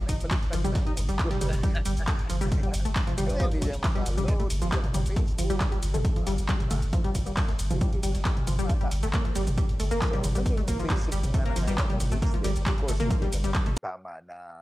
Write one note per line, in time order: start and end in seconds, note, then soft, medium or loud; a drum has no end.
0.09 0.20 G1 loud
0.09 0.15 D#4 medium
0.09 kick medium
0.09 closed hi-hat medium
0.09 open hi-hat loud
0.09 ride medium
0.09 shaker medium
0.20 0.31 G1 medium
0.20 closed hi-hat medium
0.20 shaker soft
0.31 0.35 A3 medium
0.31 kick loud
0.31 snare loud
0.31 clap loud
0.31 closed hi-hat medium
0.31 open hi-hat medium
0.31 ride medium
0.31 shaker soft
0.42 snare soft
0.42 closed hi-hat medium
0.53 0.64 G1 loud
0.53 0.60 F3 medium
0.53 closed hi-hat medium
0.53 open hi-hat medium
0.53 ride medium
0.53 shaker medium
0.64 0.75 G1 medium
0.64 0.71 G3 medium
0.64 closed hi-hat medium
0.64 mid tom medium
0.64 shaker soft
0.75 kick loud
0.75 snare loud
0.75 closed hi-hat medium
0.75 ride medium
0.75 shaker soft
0.87 0.93 D#4 medium
0.87 closed hi-hat medium
0.97 1.08 G1 loud
0.97 closed hi-hat medium
0.97 open hi-hat loud
0.97 ride medium
0.97 shaker medium
1.09 1.19 G1 medium
1.09 1.15 G3 medium
1.09 closed hi-hat medium
1.09 shaker soft
1.19 kick loud
1.19 snare loud
1.19 clap loud
1.19 closed hi-hat medium
1.19 closed hi-hat loud
1.19 ride medium
1.19 shaker soft
1.31 1.40 G3 medium
1.31 snare loud
1.31 closed hi-hat medium
1.31 mid tom medium
1.41 1.52 G1 loud
1.41 1.48 G3 medium
1.41 closed hi-hat medium
1.41 mid tom medium
1.41 open hi-hat medium
1.41 ride medium
1.41 shaker medium
1.53 1.63 G1 medium
1.53 closed hi-hat medium
1.53 mid tom medium
1.53 shaker soft
1.63 1.70 G3 loud
1.63 kick loud
1.63 closed hi-hat medium
1.63 ride medium
1.63 shaker soft
1.75 closed hi-hat medium
1.85 1.97 G1 loud
1.85 1.92 G3 medium
1.85 closed hi-hat medium
1.85 open hi-hat loud
1.85 ride medium
1.85 shaker medium
1.97 2.07 G1 medium
1.97 closed hi-hat medium
1.97 shaker soft
2.08 2.11 A3 medium
2.08 kick loud
2.08 snare loud
2.08 clap loud
2.08 closed hi-hat medium
2.08 ride medium
2.08 shaker soft
2.19 closed hi-hat medium
2.30 2.41 G1 loud
2.30 2.36 F3 medium
2.30 closed hi-hat medium
2.30 open hi-hat loud
2.30 ride medium
2.30 shaker medium
2.41 2.52 G1 medium
2.41 2.47 G3 loud
2.41 closed hi-hat medium
2.41 mid tom medium
2.41 shaker soft
2.52 kick loud
2.52 closed hi-hat loud
2.52 closed hi-hat medium
2.52 ride medium
2.52 shaker soft
2.63 2.69 G3 medium
2.63 closed hi-hat medium
2.74 2.85 G1 loud
2.74 closed hi-hat medium
2.74 open hi-hat loud
2.74 ride medium
2.74 shaker medium
2.85 2.96 G1 medium
2.85 2.89 A3 medium
2.85 closed hi-hat soft
2.85 closed hi-hat medium
2.85 shaker soft
2.96 kick loud
2.96 snare loud
2.96 clap loud
2.96 closed hi-hat loud
2.96 closed hi-hat medium
2.96 ride medium
2.96 shaker soft
3.07 3.13 F3 medium
3.07 closed hi-hat medium
3.07 closed hi-hat soft
3.07 mid tom medium
3.18 3.29 G1 loud
3.18 3.24 G3 loud
3.18 closed hi-hat medium
3.18 mid tom medium
3.18 open hi-hat loud
3.18 ride medium
3.18 shaker medium
3.29 3.40 G1 medium
3.29 closed hi-hat medium
3.29 shaker soft
3.40 3.46 G3 medium
3.40 kick loud
3.40 closed hi-hat medium
3.40 ride medium
3.40 shaker soft
3.51 closed hi-hat medium
3.62 3.73 G1 loud
3.62 3.66 A3 medium
3.62 kick medium
3.62 closed hi-hat medium
3.62 open hi-hat loud
3.62 ride medium
3.62 shaker medium
3.73 3.84 G1 medium
3.73 closed hi-hat medium
3.73 shaker soft
3.84 3.90 F3 medium
3.84 kick loud
3.84 snare loud
3.84 clap loud
3.84 closed hi-hat loud
3.84 open hi-hat medium
3.84 ride medium
3.84 shaker soft
3.95 4.01 G3 loud
3.95 snare soft
3.95 closed hi-hat medium
4.06 4.17 G1 loud
4.06 closed hi-hat medium
4.06 open hi-hat loud
4.06 ride medium
4.06 shaker medium
4.18 4.28 G1 medium
4.18 4.24 G3 medium
4.18 closed hi-hat medium
4.18 mid tom medium
4.18 shaker soft
4.28 kick loud
4.28 closed hi-hat loud
4.28 closed hi-hat medium
4.28 ride medium
4.28 shaker soft
4.40 4.43 A3 medium
4.40 closed hi-hat medium
4.50 4.61 G1 loud
4.50 closed hi-hat medium
4.50 open hi-hat loud
4.50 ride medium
4.50 shaker medium
4.62 4.72 G1 medium
4.62 4.68 F3 medium
4.62 snare soft
4.62 closed hi-hat medium
4.62 shaker soft
4.72 4.79 G3 loud
4.72 kick loud
4.72 snare loud
4.72 clap loud
4.72 closed hi-hat loud
4.72 closed hi-hat medium
4.72 ride medium
4.72 shaker soft
4.84 closed hi-hat medium
4.84 mid tom loud
4.94 5.05 G1 loud
4.94 5.01 G3 medium
4.94 closed hi-hat medium
4.94 mid tom loud
4.94 open hi-hat loud
4.94 ride medium
4.94 shaker medium
5.06 5.16 G1 medium
5.06 closed hi-hat medium
5.06 shaker soft
5.16 5.20 A3 medium
5.16 kick loud
5.16 closed hi-hat medium
5.16 ride medium
5.16 shaker soft
5.28 closed hi-hat medium
5.38 5.49 G1 loud
5.38 5.45 F3 medium
5.38 closed hi-hat medium
5.38 open hi-hat loud
5.38 ride medium
5.38 shaker medium
5.50 5.60 G1 medium
5.50 5.56 G3 loud
5.50 closed hi-hat medium
5.50 shaker soft
5.60 kick loud
5.60 snare loud
5.60 clap loud
5.60 closed hi-hat medium
5.60 ride medium
5.60 shaker soft
5.72 5.78 G3 medium
5.72 closed hi-hat medium
5.83 5.94 G1 loud
5.83 closed hi-hat medium
5.83 open hi-hat loud
5.83 ride medium
5.83 shaker medium
5.94 6.04 G1 medium
5.94 5.98 A3 medium
5.94 closed hi-hat medium
5.94 mid tom loud
5.94 shaker soft
6.05 kick loud
6.05 closed hi-hat medium
6.05 closed hi-hat loud
6.05 ride medium
6.05 shaker soft
6.16 6.22 F3 medium
6.16 closed hi-hat medium
6.27 6.38 G1 loud
6.27 6.33 G3 loud
6.27 closed hi-hat medium
6.27 open hi-hat loud
6.27 ride medium
6.27 shaker medium
6.38 6.49 G1 medium
6.38 closed hi-hat soft
6.38 closed hi-hat medium
6.38 shaker soft
6.49 6.55 G3 medium
6.49 kick loud
6.49 snare loud
6.49 clap loud
6.49 closed hi-hat medium
6.49 ride medium
6.49 shaker soft
6.60 closed hi-hat soft
6.60 closed hi-hat medium
6.60 mid tom loud
6.71 6.82 G1 loud
6.71 6.75 A3 medium
6.71 closed hi-hat medium
6.71 mid tom loud
6.71 open hi-hat loud
6.71 ride medium
6.71 shaker medium
6.82 6.93 G1 medium
6.82 closed hi-hat medium
6.82 shaker soft
6.93 6.99 F3 medium
6.93 kick loud
6.93 closed hi-hat medium
6.93 ride medium
6.93 shaker soft
7.04 7.10 G3 loud
7.04 closed hi-hat medium
7.15 7.26 G1 loud
7.15 kick medium
7.15 closed hi-hat medium
7.15 open hi-hat loud
7.15 ride medium
7.15 shaker medium
7.26 7.37 G1 medium
7.26 7.32 G3 medium
7.26 closed hi-hat medium
7.26 shaker soft
7.37 kick loud
7.37 snare loud
7.37 clap loud
7.37 closed hi-hat medium
7.37 open hi-hat medium
7.37 ride medium
7.37 shaker soft
7.48 7.52 A3 medium
7.48 snare soft
7.48 closed hi-hat medium
7.59 7.70 G1 loud
7.59 closed hi-hat medium
7.59 open hi-hat loud
7.59 ride medium
7.59 shaker medium
7.70 7.81 G1 medium
7.70 7.76 F3 medium
7.70 closed hi-hat medium
7.70 mid tom loud
7.70 shaker soft
7.81 7.88 G3 loud
7.81 kick loud
7.81 closed hi-hat medium
7.81 ride medium
7.81 shaker soft
7.93 closed hi-hat medium
8.03 8.14 G1 loud
8.03 8.10 G3 medium
8.03 closed hi-hat medium
8.03 open hi-hat loud
8.03 ride medium
8.03 shaker medium
8.15 8.25 G1 medium
8.15 snare soft
8.15 closed hi-hat medium
8.15 shaker soft
8.25 8.29 A3 medium
8.25 kick loud
8.25 snare loud
8.25 clap loud
8.25 closed hi-hat medium
8.25 ride medium
8.25 shaker soft
8.37 closed hi-hat medium
8.37 mid tom loud
8.47 8.59 G1 loud
8.47 8.54 F3 medium
8.47 closed hi-hat medium
8.47 mid tom loud
8.47 open hi-hat loud
8.47 ride medium
8.47 shaker medium
8.59 8.69 G1 medium
8.59 8.65 G3 loud
8.59 closed hi-hat medium
8.59 shaker soft
8.69 kick loud
8.69 closed hi-hat medium
8.69 ride medium
8.69 shaker soft
8.81 8.87 G3 medium
8.81 closed hi-hat medium
8.91 9.02 G1 loud
8.91 closed hi-hat medium
8.91 open hi-hat loud
8.91 ride medium
8.91 shaker medium
9.03 9.13 G1 medium
9.03 9.07 A3 medium
9.03 closed hi-hat medium
9.03 shaker soft
9.13 9.23 A#3 loud
9.13 kick loud
9.13 snare loud
9.13 clap loud
9.13 closed hi-hat medium
9.13 ride medium
9.13 shaker soft
9.25 9.31 F3 medium
9.25 closed hi-hat medium
9.36 9.47 G1 loud
9.36 9.42 G3 loud
9.36 closed hi-hat medium
9.36 open hi-hat loud
9.36 ride medium
9.36 shaker medium
9.47 9.57 G1 medium
9.47 closed hi-hat medium
9.47 mid tom loud
9.47 shaker soft
9.58 9.64 G3 medium
9.58 kick loud
9.58 closed hi-hat medium
9.58 ride medium
9.58 shaker soft
9.69 closed hi-hat medium
9.80 9.91 G1 loud
9.80 9.84 A3 medium
9.80 closed hi-hat medium
9.80 open hi-hat loud
9.80 ride medium
9.80 shaker medium
9.91 10.02 G1 medium
9.91 10.00 A#3 loud
9.91 closed hi-hat soft
9.91 closed hi-hat medium
9.91 shaker soft
10.02 10.08 F3 medium
10.02 kick loud
10.02 snare loud
10.02 clap loud
10.02 closed hi-hat medium
10.02 ride medium
10.02 shaker soft
10.13 10.19 G3 loud
10.13 closed hi-hat soft
10.13 closed hi-hat medium
10.13 mid tom loud
10.24 10.35 G1 loud
10.24 closed hi-hat medium
10.24 mid tom loud
10.24 open hi-hat loud
10.24 ride medium
10.24 shaker medium
10.35 10.46 G1 medium
10.35 10.41 G3 medium
10.35 closed hi-hat soft
10.35 shaker soft
10.46 kick loud
10.46 closed hi-hat medium
10.46 ride medium
10.46 shaker soft
10.57 10.61 A3 medium
10.57 closed hi-hat medium
10.68 10.79 G1 loud
10.68 10.78 A#3 loud
10.68 kick medium
10.68 closed hi-hat medium
10.68 open hi-hat loud
10.68 ride medium
10.68 shaker medium
10.79 10.90 G1 medium
10.79 10.85 F3 medium
10.79 closed hi-hat soft
10.79 shaker soft
10.90 10.96 G3 loud
10.90 kick loud
10.90 snare loud
10.90 clap loud
10.90 closed hi-hat medium
10.90 open hi-hat medium
10.90 ride medium
10.90 shaker soft
11.01 snare soft
11.01 closed hi-hat medium
11.12 11.23 G1 loud
11.12 11.18 G3 medium
11.12 closed hi-hat medium
11.12 open hi-hat medium
11.12 ride medium
11.12 shaker medium
11.23 11.34 G1 medium
11.23 closed hi-hat medium
11.23 mid tom loud
11.23 shaker soft
11.34 11.38 A3 medium
11.34 kick loud
11.34 closed hi-hat medium
11.34 ride medium
11.34 shaker soft
11.46 11.55 A#3 loud
11.46 closed hi-hat medium
11.56 11.67 G1 loud
11.56 11.63 F3 medium
11.56 closed hi-hat medium
11.56 open hi-hat loud
11.56 ride medium
11.56 shaker medium
11.67 11.78 G1 medium
11.67 11.74 G3 loud
11.67 snare soft
11.67 closed hi-hat medium
11.67 shaker soft
11.78 kick loud
11.78 snare loud
11.78 clap loud
11.78 closed hi-hat medium
11.78 ride medium
11.78 shaker soft
11.90 11.96 G3 medium
11.90 closed hi-hat medium
11.90 mid tom medium
12.00 12.11 G1 loud
12.00 closed hi-hat medium
12.00 mid tom loud
12.00 open hi-hat medium
12.00 ride medium
12.00 shaker medium
12.12 12.22 G1 medium
12.12 12.15 A3 medium
12.12 closed hi-hat soft
12.12 shaker soft
12.22 12.32 A#3 loud
12.22 kick loud
12.22 closed hi-hat medium
12.22 ride medium
12.22 shaker soft
12.34 12.40 F3 medium
12.34 closed hi-hat medium
12.44 12.55 G1 loud
12.44 12.51 G3 loud
12.44 closed hi-hat medium
12.44 open hi-hat loud
12.44 ride medium
12.44 shaker medium
12.56 12.66 G1 medium
12.56 closed hi-hat medium
12.56 shaker soft
12.66 12.73 G3 medium
12.66 kick loud
12.66 snare loud
12.66 clap loud
12.66 closed hi-hat loud
12.66 closed hi-hat medium
12.66 ride medium
12.66 shaker soft
12.78 closed hi-hat medium
12.88 12.99 G1 loud
12.88 12.92 A3 medium
12.88 closed hi-hat medium
12.88 open hi-hat medium
12.88 ride medium
12.88 shaker medium
13.00 13.10 G1 medium
13.00 13.09 A#3 loud
13.00 closed hi-hat medium
13.00 mid tom loud
13.00 shaker soft
13.10 13.17 F3 medium
13.10 kick loud
13.10 closed hi-hat medium
13.10 ride medium
13.10 shaker soft
13.22 13.28 G3 loud
13.22 closed hi-hat medium
13.32 13.44 G1 loud
13.32 closed hi-hat medium
13.32 open hi-hat loud
13.32 ride medium
13.32 shaker medium
13.44 13.54 G1 medium
13.44 13.50 G3 medium
13.44 closed hi-hat medium
13.44 closed hi-hat soft
13.44 shaker soft
13.55 kick loud
13.55 snare loud
13.55 clap loud
13.55 closed hi-hat medium
13.55 ride medium
13.55 shaker soft
13.66 13.70 A3 medium
13.66 closed hi-hat soft
13.66 closed hi-hat medium
13.66 mid tom medium